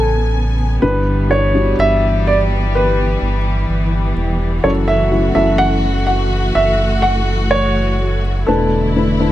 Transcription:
Already playing: A1 C#3 B3 A4 G#5
0.82 G1 G2 D3 E3 G3 D4 E4 B4
1.30 G3 D4 E4 C#5
1.54 G3 D4 E4 F#4
1.78 G1 E5
2.27 D5
2.75 B4
3.21 G1
3.69 G1
4.16 E1
4.63 F#1 C#3 F#3 A3 C#4 E4 F#4 A4 C#5
4.88 E5
5.11 F#3 C#4 E4 F#4
5.35 F#1 F#3 C#4 E4 A4 E5
5.58 F#5
6.07 F#5
6.55 F#1 E5
7.02 F#5
7.51 C#5
8.47 E1 B2 D3 A3 D4 E4 A4 B4
8.96 A3 D4 E4 B4
9.20 A3 D4 E4 B4

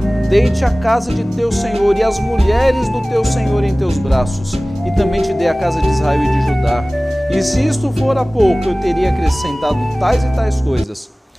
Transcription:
Already playing: A1 A2
0.00 G3 C4 D#4 D#5, closed hi-hat
0.23 closed hi-hat
0.43 D#2 F#3 C4, cross-stick, closed hi-hat
0.66 D2 D3, kick, closed hi-hat
0.88 closed hi-hat
1.08 A1 F#3 C4 D#4, cross-stick, closed hi-hat
1.31 closed hi-hat
1.51 G1 G3 A#3 F4 A4, kick, closed hi-hat
1.56 F5
1.72 A#3 F4 A4, cross-stick, closed hi-hat
1.78 G5
1.95 closed hi-hat
2.16 D2, closed hi-hat
2.37 D2 D3 A#3 F4 A#5, kick, cross-stick, closed hi-hat
2.60 closed hi-hat
2.81 A#1 A#3 F4 A4 A5, closed hi-hat
3.03 G5, closed hi-hat
3.23 C2 C3 E3 A#3 C#4, kick, cross-stick, closed hi-hat
3.44 E3 A#3 C#4, closed hi-hat
3.68 closed hi-hat
3.87 G2 E3 A#3 C#4, kick, cross-stick, closed hi-hat
4.09 G2, kick, closed hi-hat
4.32 closed hi-hat
4.53 G2 E3 A#3 C#4, cross-stick, closed hi-hat
4.75 F5, closed hi-hat
4.96 F2 F3 A3 E4 G4, kick, closed hi-hat
5.17 A3 E4 G4, cross-stick, closed hi-hat
5.39 G5, closed hi-hat
5.60 C2 A5, closed hi-hat
5.82 C2 C3 A3 E4 G4, kick, cross-stick, closed hi-hat
6.03 A5, closed hi-hat
6.24 C2 A3 E4 G4, closed hi-hat
6.46 F#5, closed hi-hat
6.67 D2 D3 C4 E4 F#4, kick, cross-stick, closed hi-hat
6.88 D5, closed hi-hat
7.10 closed hi-hat
7.31 A1 C4 E4 F#4, cross-stick, closed hi-hat
7.53 A1 A2, kick, closed hi-hat
7.75 closed hi-hat
7.96 A1 C4 E4 F#4, cross-stick, closed hi-hat
8.18 closed hi-hat
8.39 G1 G3 B3 A4 F#5, kick, closed hi-hat
8.62 G5, cross-stick, closed hi-hat
8.82 closed hi-hat
9.03 D2 B3 F#4 A4, closed hi-hat
9.25 D2 D3, kick, cross-stick, closed hi-hat
9.29 B5
9.48 closed hi-hat
9.69 A1 B3 F#4 A4, closed hi-hat
9.74 A5
9.90 closed hi-hat
9.95 G5
10.12 C2 C3 A#3 E4 A4, kick, cross-stick, closed hi-hat
10.33 closed hi-hat
10.55 closed hi-hat
10.77 G2 A#3 E4 A4, kick, cross-stick, closed hi-hat

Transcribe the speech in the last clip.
Dei-te a casa de teu senhor e as mulheres do teu senhor em teus braços, e também te dei a casa de Israel e de Judá e se isto fora pouco, eu teria acrescentado tais e tais coisas.